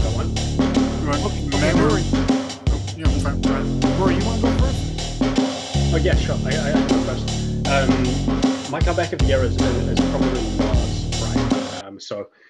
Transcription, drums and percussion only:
0.36 open hi-hat
0.59 snare
0.75 snare, open hi-hat
1.13 open hi-hat
1.52 open hi-hat
1.75 snare
1.90 open hi-hat
2.13 snare
2.28 snare, open hi-hat
2.49 closed hi-hat
2.67 kick, open hi-hat
2.87 closed hi-hat
3.05 kick, open hi-hat
3.43 snare, open hi-hat
3.82 snare, open hi-hat
4.06 snare
4.20 open hi-hat
4.44 snare
4.59 kick, open hi-hat
4.98 open hi-hat
5.21 snare
5.36 snare, open hi-hat
5.74 open hi-hat
6.12 kick, open hi-hat
6.51 open hi-hat
6.74 snare
6.89 snare, open hi-hat
7.28 open hi-hat
7.65 open hi-hat
7.89 snare
8.05 open hi-hat
8.28 snare
8.43 snare, open hi-hat
8.65 closed hi-hat
8.81 kick, open hi-hat
9.03 closed hi-hat
9.19 kick, open hi-hat
9.58 snare, open hi-hat
9.97 snare, open hi-hat
10.21 snare
10.35 open hi-hat
10.59 snare
10.73 kick, open hi-hat
11.12 open hi-hat
11.36 snare
11.50 snare, open hi-hat

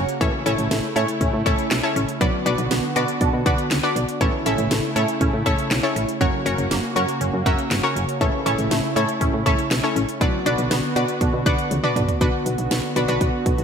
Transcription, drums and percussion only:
0.09 closed hi-hat
0.21 kick, closed hi-hat
0.46 closed hi-hat
0.58 closed hi-hat
0.71 snare, closed hi-hat
0.96 closed hi-hat
1.08 closed hi-hat
1.21 kick, closed hi-hat
1.46 kick, closed hi-hat
1.58 closed hi-hat
1.71 snare, clap, closed hi-hat
1.96 closed hi-hat
2.09 closed hi-hat
2.21 kick, closed hi-hat
2.46 closed hi-hat
2.58 closed hi-hat
2.71 snare, closed hi-hat
2.96 closed hi-hat
3.08 closed hi-hat
3.21 kick, closed hi-hat
3.46 kick, closed hi-hat
3.58 closed hi-hat
3.71 snare, clap, closed hi-hat
3.96 closed hi-hat
4.09 closed hi-hat
4.21 kick, closed hi-hat
4.46 closed hi-hat
4.58 closed hi-hat
4.71 snare, closed hi-hat
4.96 closed hi-hat
5.08 closed hi-hat
5.21 kick, closed hi-hat
5.46 kick, closed hi-hat
5.58 closed hi-hat
5.71 snare, clap, closed hi-hat
5.96 closed hi-hat
6.09 closed hi-hat
6.21 kick, closed hi-hat
6.46 closed hi-hat
6.58 closed hi-hat
6.71 snare, closed hi-hat
6.96 closed hi-hat
7.08 closed hi-hat
7.21 closed hi-hat
7.46 kick, closed hi-hat
7.59 closed hi-hat
7.71 snare, clap, closed hi-hat
7.96 closed hi-hat
8.09 closed hi-hat
8.21 kick, closed hi-hat
8.46 closed hi-hat
8.58 closed hi-hat
8.71 snare, closed hi-hat
8.96 closed hi-hat
9.09 closed hi-hat
9.21 kick, closed hi-hat
9.46 kick, closed hi-hat
9.59 closed hi-hat
9.71 snare, clap, closed hi-hat
9.96 closed hi-hat
10.09 closed hi-hat
10.21 kick, closed hi-hat
10.46 closed hi-hat
10.58 closed hi-hat
10.71 snare, closed hi-hat
10.96 closed hi-hat
11.08 closed hi-hat
11.21 kick, closed hi-hat
11.46 kick, closed hi-hat
11.59 closed hi-hat
11.71 closed hi-hat, high tom
11.84 mid tom
11.96 closed hi-hat, mid tom
12.09 closed hi-hat, floor tom
12.21 kick, closed hi-hat
12.46 closed hi-hat
12.58 closed hi-hat
12.71 snare, closed hi-hat
12.96 closed hi-hat
13.08 closed hi-hat
13.21 kick, closed hi-hat
13.46 kick, closed hi-hat
13.58 closed hi-hat

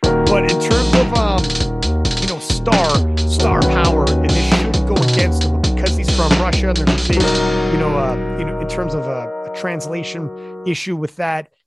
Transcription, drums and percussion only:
0.04 closed hi-hat
0.27 closed hi-hat
0.49 closed hi-hat
0.71 open hi-hat
0.93 snare, clap, closed hi-hat
1.15 closed hi-hat
1.38 closed hi-hat
1.44 closed hi-hat
1.50 closed hi-hat
1.55 closed hi-hat
1.61 closed hi-hat
1.83 closed hi-hat
2.05 closed hi-hat
2.11 closed hi-hat
2.17 closed hi-hat
2.22 closed hi-hat
2.28 closed hi-hat
2.50 closed hi-hat
2.72 snare, clap, closed hi-hat
2.78 closed hi-hat
2.84 closed hi-hat
2.90 closed hi-hat
2.95 closed hi-hat
3.18 closed hi-hat
3.40 closed hi-hat
3.62 closed hi-hat
3.85 closed hi-hat
4.07 closed hi-hat
4.29 open hi-hat
4.52 snare, clap, closed hi-hat
4.74 closed hi-hat
4.96 closed hi-hat
5.02 closed hi-hat
5.08 closed hi-hat
5.13 closed hi-hat
5.19 closed hi-hat
5.41 closed hi-hat
5.64 closed hi-hat
5.86 closed hi-hat
6.08 open hi-hat
6.31 snare, clap
6.53 closed hi-hat
6.76 closed hi-hat
6.87 snare
6.98 closed hi-hat, open hi-hat
7.05 closed hi-hat
7.13 closed hi-hat
7.20 closed hi-hat, crash
7.28 closed hi-hat
7.35 closed hi-hat

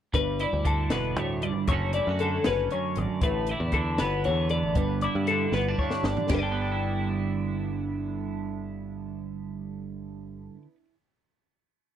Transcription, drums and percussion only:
0.14 kick, closed hi-hat
0.39 closed hi-hat
0.65 kick, closed hi-hat
0.90 snare, closed hi-hat
1.16 closed hi-hat
1.42 closed hi-hat
1.67 kick, closed hi-hat
1.93 closed hi-hat
2.19 closed hi-hat
2.44 snare, closed hi-hat
2.71 closed hi-hat
2.96 closed hi-hat
3.21 kick, closed hi-hat
3.47 closed hi-hat
3.72 kick, closed hi-hat
3.98 snare, closed hi-hat
4.24 closed hi-hat
4.49 closed hi-hat
4.75 kick, closed hi-hat
5.01 closed hi-hat
5.27 closed hi-hat
5.52 snare
5.78 kick
5.90 snare
6.04 snare
6.17 floor tom
6.29 kick, snare, ride bell

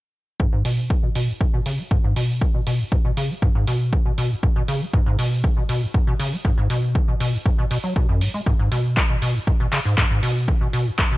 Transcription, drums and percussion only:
0.40 kick
0.65 open hi-hat
0.90 kick
1.15 open hi-hat
1.41 kick
1.66 open hi-hat
1.91 kick
2.16 open hi-hat
2.41 kick
2.67 open hi-hat
2.92 kick
3.17 open hi-hat
3.42 kick
3.67 open hi-hat
3.93 kick
4.18 open hi-hat
4.43 kick
4.68 open hi-hat
4.94 kick
5.19 open hi-hat
5.44 kick
5.69 open hi-hat
5.94 kick
6.20 open hi-hat
6.45 kick
6.70 open hi-hat
6.95 kick
7.20 open hi-hat
7.46 kick
7.71 open hi-hat
7.96 kick
8.21 open hi-hat
8.46 kick
8.72 open hi-hat
8.97 kick, clap
9.22 open hi-hat
9.47 kick
9.73 clap, open hi-hat
9.98 kick, clap
10.23 open hi-hat
10.48 kick
10.73 open hi-hat
10.99 kick, clap

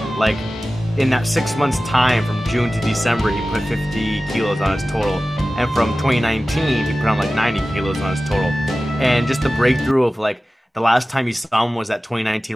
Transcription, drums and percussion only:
0.26 kick, ride
0.62 ride
1.00 ride
1.37 snare, ride
1.73 kick, ride
2.09 ride
2.45 kick, ride
2.82 snare, ride
3.19 kick, ride
3.55 ride
3.92 ride
4.29 snare, ride
4.66 kick, ride
5.03 ride
5.39 kick, ride
5.75 snare, ride
6.12 ride
6.49 kick, ride
6.86 ride
7.22 snare, ride
7.58 kick, ride
7.95 ride
8.31 kick, ride
8.68 snare, ride
9.04 ride
9.42 kick, ride
9.78 ride

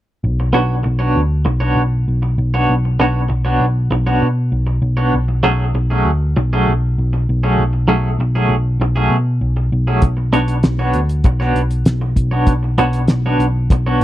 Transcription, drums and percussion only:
10.02 kick, closed hi-hat
10.33 closed hi-hat
10.48 closed hi-hat
10.63 snare, closed hi-hat
10.93 closed hi-hat
11.09 closed hi-hat
11.24 kick, closed hi-hat
11.41 snare
11.56 closed hi-hat
11.71 closed hi-hat
11.86 snare, closed hi-hat
12.16 kick, closed hi-hat
12.47 kick, closed hi-hat
12.78 closed hi-hat
12.93 closed hi-hat
13.08 snare, closed hi-hat
13.40 closed hi-hat
13.70 kick, closed hi-hat

